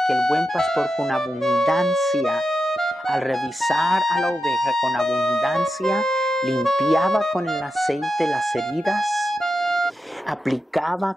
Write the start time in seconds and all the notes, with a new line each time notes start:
Already playing: F#5
0.49 G#5
0.58 E5 F#5
0.67 F5
0.76 F#5
1.13 D5
1.41 C#5
2.24 D#5
2.78 F5
3.05 F#5
3.33 G#5
3.61 A#5
4.17 G5
4.43 A#5
4.99 D#5
5.55 C#5
5.83 C5
6.65 C#5
7.20 D#5
7.47 F5
7.76 F#5
8.02 G#5
8.57 F5
8.85 G#5
9.41 F5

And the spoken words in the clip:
que el buen pastor con abundancia, al revisar a la oveja con abundancia, limpiaba con el aceite las heridas, aplicaba